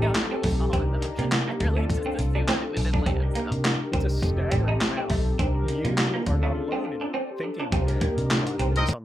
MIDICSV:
0, 0, Header, 1, 7, 480
1, 0, Start_track
1, 0, Tempo, 582524
1, 604, Time_signature, 4, 2, 24, 8
1, 7362, End_track
2, 0, Start_track
2, 0, Title_t, "Horn section"
2, 0, Program_c, 0, 61
2, 7218, Note_on_c, 0, 60, 86
2, 7218, Note_on_c, 0, 75, 103
2, 7219, Note_on_c, 0, 70, 87
2, 7286, Note_off_c, 0, 60, 0
2, 7286, Note_off_c, 0, 70, 0
2, 7286, Note_off_c, 0, 75, 0
2, 7362, End_track
3, 0, Start_track
3, 0, Title_t, "Analog polysynth"
3, 0, Program_c, 1, 90
3, 0, Note_on_c, 1, 60, 77
3, 0, Note_on_c, 1, 63, 75
3, 0, Note_on_c, 1, 67, 79
3, 0, Note_on_c, 1, 69, 97
3, 581, Note_off_c, 1, 60, 0
3, 583, Note_off_c, 1, 63, 0
3, 586, Note_off_c, 1, 67, 0
3, 588, Note_off_c, 1, 69, 0
3, 600, Note_on_c, 1, 62, 71
3, 602, Note_on_c, 1, 63, 67
3, 604, Note_on_c, 1, 67, 67
3, 606, Note_on_c, 1, 70, 75
3, 1313, Note_off_c, 1, 62, 0
3, 1318, Note_on_c, 1, 60, 78
3, 1322, Note_on_c, 1, 62, 71
3, 1323, Note_off_c, 1, 63, 0
3, 1324, Note_off_c, 1, 67, 0
3, 1325, Note_off_c, 1, 70, 0
3, 1327, Note_on_c, 1, 65, 67
3, 1331, Note_on_c, 1, 69, 86
3, 2497, Note_off_c, 1, 60, 0
3, 2499, Note_off_c, 1, 62, 0
3, 2502, Note_off_c, 1, 65, 0
3, 2504, Note_off_c, 1, 69, 0
3, 2516, Note_on_c, 1, 62, 70
3, 2521, Note_on_c, 1, 63, 64
3, 2525, Note_on_c, 1, 67, 65
3, 2529, Note_on_c, 1, 69, 64
3, 2583, Note_on_c, 1, 70, 81
3, 2587, Note_off_c, 1, 69, 0
3, 3461, Note_off_c, 1, 62, 0
3, 3463, Note_off_c, 1, 63, 0
3, 3465, Note_off_c, 1, 67, 0
3, 3475, Note_on_c, 1, 60, 83
3, 3479, Note_on_c, 1, 63, 75
3, 3483, Note_on_c, 1, 67, 79
3, 3488, Note_on_c, 1, 69, 95
3, 3495, Note_off_c, 1, 70, 0
3, 4420, Note_off_c, 1, 60, 0
3, 4422, Note_off_c, 1, 63, 0
3, 4424, Note_off_c, 1, 67, 0
3, 4427, Note_off_c, 1, 69, 0
3, 4439, Note_on_c, 1, 62, 80
3, 4441, Note_on_c, 1, 63, 66
3, 4444, Note_on_c, 1, 67, 61
3, 4446, Note_on_c, 1, 70, 82
3, 5152, Note_off_c, 1, 62, 0
3, 5157, Note_on_c, 1, 60, 78
3, 5162, Note_on_c, 1, 62, 73
3, 5163, Note_off_c, 1, 63, 0
3, 5164, Note_off_c, 1, 67, 0
3, 5165, Note_off_c, 1, 70, 0
3, 5165, Note_on_c, 1, 65, 75
3, 5170, Note_on_c, 1, 69, 89
3, 5866, Note_off_c, 1, 60, 0
3, 5868, Note_off_c, 1, 62, 0
3, 5870, Note_off_c, 1, 65, 0
3, 5872, Note_off_c, 1, 69, 0
3, 5882, Note_on_c, 1, 74, 62
3, 5887, Note_on_c, 1, 69, 55
3, 6011, Note_off_c, 1, 74, 0
3, 6013, Note_off_c, 1, 69, 0
3, 6016, Note_on_c, 1, 72, 67
3, 6023, Note_on_c, 1, 67, 65
3, 6117, Note_off_c, 1, 72, 0
3, 6121, Note_off_c, 1, 67, 0
3, 6123, Note_on_c, 1, 69, 69
3, 6128, Note_on_c, 1, 62, 64
3, 6251, Note_off_c, 1, 69, 0
3, 6254, Note_off_c, 1, 62, 0
3, 6256, Note_on_c, 1, 65, 66
3, 6262, Note_on_c, 1, 60, 59
3, 6355, Note_on_c, 1, 62, 77
3, 6359, Note_on_c, 1, 63, 64
3, 6363, Note_on_c, 1, 67, 67
3, 6368, Note_on_c, 1, 70, 85
3, 6485, Note_off_c, 1, 65, 0
3, 6488, Note_off_c, 1, 60, 0
3, 7300, Note_off_c, 1, 62, 0
3, 7302, Note_off_c, 1, 63, 0
3, 7304, Note_off_c, 1, 67, 0
3, 7307, Note_off_c, 1, 70, 0
3, 7316, Note_on_c, 1, 60, 83
3, 7321, Note_on_c, 1, 63, 77
3, 7325, Note_on_c, 1, 67, 73
3, 7329, Note_on_c, 1, 69, 88
3, 7362, Note_off_c, 1, 60, 0
3, 7362, Note_off_c, 1, 63, 0
3, 7362, Note_off_c, 1, 67, 0
3, 7362, Note_off_c, 1, 69, 0
3, 7362, End_track
4, 0, Start_track
4, 0, Title_t, "Clean electric guitar"
4, 0, Program_c, 2, 27
4, 18, Note_on_c, 2, 63, 70
4, 96, Note_off_c, 2, 63, 0
4, 258, Note_on_c, 2, 60, 67
4, 336, Note_off_c, 2, 60, 0
4, 362, Note_on_c, 2, 57, 68
4, 461, Note_off_c, 2, 57, 0
4, 602, Note_on_c, 2, 60, 87
4, 701, Note_off_c, 2, 60, 0
4, 978, Note_on_c, 2, 58, 80
4, 1056, Note_off_c, 2, 58, 0
4, 1217, Note_on_c, 2, 58, 73
4, 1295, Note_off_c, 2, 58, 0
4, 1455, Note_on_c, 2, 57, 66
4, 1534, Note_off_c, 2, 57, 0
4, 1696, Note_on_c, 2, 60, 77
4, 1774, Note_off_c, 2, 60, 0
4, 1937, Note_on_c, 2, 62, 68
4, 2015, Note_off_c, 2, 62, 0
4, 2044, Note_on_c, 2, 60, 95
4, 2143, Note_off_c, 2, 60, 0
4, 2417, Note_on_c, 2, 62, 75
4, 2495, Note_off_c, 2, 62, 0
4, 2523, Note_on_c, 2, 60, 89
4, 2622, Note_off_c, 2, 60, 0
4, 2764, Note_on_c, 2, 58, 76
4, 2862, Note_off_c, 2, 58, 0
4, 3242, Note_on_c, 2, 60, 70
4, 3341, Note_off_c, 2, 60, 0
4, 3724, Note_on_c, 2, 60, 68
4, 3823, Note_off_c, 2, 60, 0
4, 3856, Note_on_c, 2, 63, 73
4, 3934, Note_off_c, 2, 63, 0
4, 4097, Note_on_c, 2, 60, 69
4, 4175, Note_off_c, 2, 60, 0
4, 4203, Note_on_c, 2, 57, 67
4, 4302, Note_off_c, 2, 57, 0
4, 4443, Note_on_c, 2, 60, 88
4, 4542, Note_off_c, 2, 60, 0
4, 4817, Note_on_c, 2, 58, 76
4, 4895, Note_off_c, 2, 58, 0
4, 5057, Note_on_c, 2, 58, 76
4, 5135, Note_off_c, 2, 58, 0
4, 5298, Note_on_c, 2, 57, 70
4, 5375, Note_off_c, 2, 57, 0
4, 5538, Note_on_c, 2, 60, 86
4, 5615, Note_off_c, 2, 60, 0
4, 5778, Note_on_c, 2, 62, 69
4, 5856, Note_off_c, 2, 62, 0
4, 5882, Note_on_c, 2, 60, 85
4, 5982, Note_off_c, 2, 60, 0
4, 6260, Note_on_c, 2, 62, 70
4, 6337, Note_off_c, 2, 62, 0
4, 6363, Note_on_c, 2, 60, 87
4, 6462, Note_off_c, 2, 60, 0
4, 6604, Note_on_c, 2, 58, 75
4, 6703, Note_off_c, 2, 58, 0
4, 7082, Note_on_c, 2, 60, 77
4, 7182, Note_off_c, 2, 60, 0
4, 7362, End_track
5, 0, Start_track
5, 0, Title_t, "Fingered electric bass"
5, 0, Program_c, 3, 33
5, 363, Note_on_c, 3, 35, 80
5, 550, Note_off_c, 3, 35, 0
5, 603, Note_on_c, 3, 36, 93
5, 791, Note_off_c, 3, 36, 0
5, 977, Note_on_c, 3, 48, 90
5, 1165, Note_off_c, 3, 48, 0
5, 1323, Note_on_c, 3, 38, 91
5, 1511, Note_off_c, 3, 38, 0
5, 1803, Note_on_c, 3, 36, 89
5, 1990, Note_off_c, 3, 36, 0
5, 2281, Note_on_c, 3, 35, 74
5, 2470, Note_off_c, 3, 35, 0
5, 2523, Note_on_c, 3, 36, 104
5, 2711, Note_off_c, 3, 36, 0
5, 2895, Note_on_c, 3, 48, 97
5, 3084, Note_off_c, 3, 48, 0
5, 3243, Note_on_c, 3, 36, 90
5, 3431, Note_off_c, 3, 36, 0
5, 3481, Note_on_c, 3, 29, 107
5, 3669, Note_off_c, 3, 29, 0
5, 3725, Note_on_c, 3, 33, 88
5, 3912, Note_off_c, 3, 33, 0
5, 4203, Note_on_c, 3, 35, 79
5, 4390, Note_off_c, 3, 35, 0
5, 4443, Note_on_c, 3, 36, 104
5, 4631, Note_off_c, 3, 36, 0
5, 4817, Note_on_c, 3, 48, 102
5, 5005, Note_off_c, 3, 48, 0
5, 5164, Note_on_c, 3, 38, 84
5, 5351, Note_off_c, 3, 38, 0
5, 6364, Note_on_c, 3, 36, 96
5, 6551, Note_off_c, 3, 36, 0
5, 6736, Note_on_c, 3, 48, 101
5, 6924, Note_off_c, 3, 48, 0
5, 7081, Note_on_c, 3, 36, 88
5, 7269, Note_off_c, 3, 36, 0
5, 7323, Note_on_c, 3, 29, 121
5, 7362, Note_off_c, 3, 29, 0
5, 7362, End_track
6, 0, Start_track
6, 0, Title_t, "Muted clean electric guitar strokes"
6, 124, Note_on_c, 9, 29, 43
6, 206, Note_off_c, 9, 29, 0
6, 843, Note_on_c, 9, 29, 41
6, 925, Note_off_c, 9, 29, 0
6, 1322, Note_on_c, 9, 29, 43
6, 1404, Note_off_c, 9, 29, 0
6, 1805, Note_on_c, 9, 29, 45
6, 1887, Note_off_c, 9, 29, 0
6, 2283, Note_on_c, 9, 29, 45
6, 2366, Note_off_c, 9, 29, 0
6, 2659, Note_on_c, 9, 29, 45
6, 2741, Note_off_c, 9, 29, 0
6, 3483, Note_on_c, 9, 29, 41
6, 3566, Note_off_c, 9, 29, 0
6, 3962, Note_on_c, 9, 29, 44
6, 4045, Note_off_c, 9, 29, 0
6, 4685, Note_on_c, 9, 29, 40
6, 4767, Note_off_c, 9, 29, 0
6, 5162, Note_on_c, 9, 29, 42
6, 5244, Note_off_c, 9, 29, 0
6, 5644, Note_on_c, 9, 29, 40
6, 5726, Note_off_c, 9, 29, 0
6, 6126, Note_on_c, 9, 29, 43
6, 6209, Note_off_c, 9, 29, 0
6, 6499, Note_on_c, 9, 29, 45
6, 6582, Note_off_c, 9, 29, 0
6, 7322, Note_on_c, 9, 29, 41
6, 7362, Note_off_c, 9, 29, 0
6, 7362, End_track
7, 0, Start_track
7, 0, Title_t, "Drums"
7, 120, Note_on_c, 9, 42, 92
7, 125, Note_on_c, 9, 39, 93
7, 127, Note_on_c, 9, 38, 114
7, 203, Note_off_c, 9, 42, 0
7, 207, Note_off_c, 9, 39, 0
7, 209, Note_off_c, 9, 38, 0
7, 358, Note_on_c, 9, 46, 70
7, 363, Note_on_c, 9, 36, 86
7, 441, Note_off_c, 9, 46, 0
7, 446, Note_off_c, 9, 36, 0
7, 604, Note_on_c, 9, 36, 112
7, 605, Note_on_c, 9, 42, 71
7, 686, Note_off_c, 9, 36, 0
7, 687, Note_off_c, 9, 42, 0
7, 843, Note_on_c, 9, 42, 67
7, 926, Note_off_c, 9, 42, 0
7, 980, Note_on_c, 9, 42, 52
7, 1062, Note_off_c, 9, 42, 0
7, 1087, Note_on_c, 9, 39, 97
7, 1087, Note_on_c, 9, 42, 76
7, 1089, Note_on_c, 9, 38, 113
7, 1169, Note_off_c, 9, 42, 0
7, 1170, Note_off_c, 9, 39, 0
7, 1172, Note_off_c, 9, 38, 0
7, 1321, Note_on_c, 9, 42, 62
7, 1324, Note_on_c, 9, 36, 93
7, 1404, Note_off_c, 9, 42, 0
7, 1406, Note_off_c, 9, 36, 0
7, 1562, Note_on_c, 9, 36, 102
7, 1567, Note_on_c, 9, 42, 82
7, 1645, Note_off_c, 9, 36, 0
7, 1650, Note_off_c, 9, 42, 0
7, 1802, Note_on_c, 9, 42, 76
7, 1884, Note_off_c, 9, 42, 0
7, 2042, Note_on_c, 9, 42, 84
7, 2046, Note_on_c, 9, 39, 87
7, 2048, Note_on_c, 9, 38, 110
7, 2124, Note_off_c, 9, 42, 0
7, 2128, Note_off_c, 9, 39, 0
7, 2131, Note_off_c, 9, 38, 0
7, 2280, Note_on_c, 9, 46, 66
7, 2362, Note_off_c, 9, 46, 0
7, 2420, Note_on_c, 9, 36, 83
7, 2502, Note_off_c, 9, 36, 0
7, 2524, Note_on_c, 9, 36, 110
7, 2525, Note_on_c, 9, 42, 69
7, 2607, Note_off_c, 9, 36, 0
7, 2608, Note_off_c, 9, 42, 0
7, 2764, Note_on_c, 9, 42, 66
7, 2846, Note_off_c, 9, 42, 0
7, 2900, Note_on_c, 9, 42, 52
7, 2983, Note_off_c, 9, 42, 0
7, 3006, Note_on_c, 9, 39, 95
7, 3006, Note_on_c, 9, 42, 78
7, 3009, Note_on_c, 9, 38, 116
7, 3088, Note_off_c, 9, 42, 0
7, 3089, Note_off_c, 9, 39, 0
7, 3091, Note_off_c, 9, 38, 0
7, 3242, Note_on_c, 9, 42, 65
7, 3243, Note_on_c, 9, 36, 95
7, 3324, Note_off_c, 9, 42, 0
7, 3326, Note_off_c, 9, 36, 0
7, 3481, Note_on_c, 9, 36, 105
7, 3486, Note_on_c, 9, 42, 75
7, 3564, Note_off_c, 9, 36, 0
7, 3568, Note_off_c, 9, 42, 0
7, 3720, Note_on_c, 9, 42, 81
7, 3724, Note_on_c, 9, 36, 83
7, 3803, Note_off_c, 9, 42, 0
7, 3807, Note_off_c, 9, 36, 0
7, 3960, Note_on_c, 9, 42, 79
7, 3964, Note_on_c, 9, 39, 81
7, 3966, Note_on_c, 9, 38, 118
7, 4042, Note_off_c, 9, 42, 0
7, 4047, Note_off_c, 9, 39, 0
7, 4049, Note_off_c, 9, 38, 0
7, 4200, Note_on_c, 9, 46, 67
7, 4203, Note_on_c, 9, 36, 92
7, 4282, Note_off_c, 9, 46, 0
7, 4286, Note_off_c, 9, 36, 0
7, 4444, Note_on_c, 9, 36, 114
7, 4444, Note_on_c, 9, 42, 68
7, 4526, Note_off_c, 9, 36, 0
7, 4527, Note_off_c, 9, 42, 0
7, 4684, Note_on_c, 9, 42, 70
7, 4766, Note_off_c, 9, 42, 0
7, 4819, Note_on_c, 9, 42, 51
7, 4901, Note_off_c, 9, 42, 0
7, 4926, Note_on_c, 9, 42, 75
7, 4927, Note_on_c, 9, 39, 101
7, 4929, Note_on_c, 9, 38, 114
7, 5009, Note_off_c, 9, 39, 0
7, 5009, Note_off_c, 9, 42, 0
7, 5011, Note_off_c, 9, 38, 0
7, 5162, Note_on_c, 9, 42, 69
7, 5164, Note_on_c, 9, 36, 85
7, 5245, Note_off_c, 9, 42, 0
7, 5246, Note_off_c, 9, 36, 0
7, 6364, Note_on_c, 9, 36, 123
7, 6365, Note_on_c, 9, 42, 74
7, 6447, Note_off_c, 9, 36, 0
7, 6448, Note_off_c, 9, 42, 0
7, 6496, Note_on_c, 9, 42, 50
7, 6578, Note_off_c, 9, 42, 0
7, 6602, Note_on_c, 9, 42, 72
7, 6604, Note_on_c, 9, 36, 94
7, 6685, Note_off_c, 9, 42, 0
7, 6686, Note_off_c, 9, 36, 0
7, 6739, Note_on_c, 9, 42, 53
7, 6822, Note_off_c, 9, 42, 0
7, 6845, Note_on_c, 9, 42, 85
7, 6846, Note_on_c, 9, 39, 98
7, 6848, Note_on_c, 9, 38, 122
7, 6928, Note_off_c, 9, 39, 0
7, 6928, Note_off_c, 9, 42, 0
7, 6930, Note_off_c, 9, 38, 0
7, 6977, Note_on_c, 9, 42, 56
7, 7059, Note_off_c, 9, 42, 0
7, 7082, Note_on_c, 9, 42, 70
7, 7164, Note_off_c, 9, 42, 0
7, 7216, Note_on_c, 9, 42, 52
7, 7299, Note_off_c, 9, 42, 0
7, 7322, Note_on_c, 9, 36, 100
7, 7327, Note_on_c, 9, 42, 81
7, 7362, Note_off_c, 9, 36, 0
7, 7362, Note_off_c, 9, 42, 0
7, 7362, End_track
0, 0, End_of_file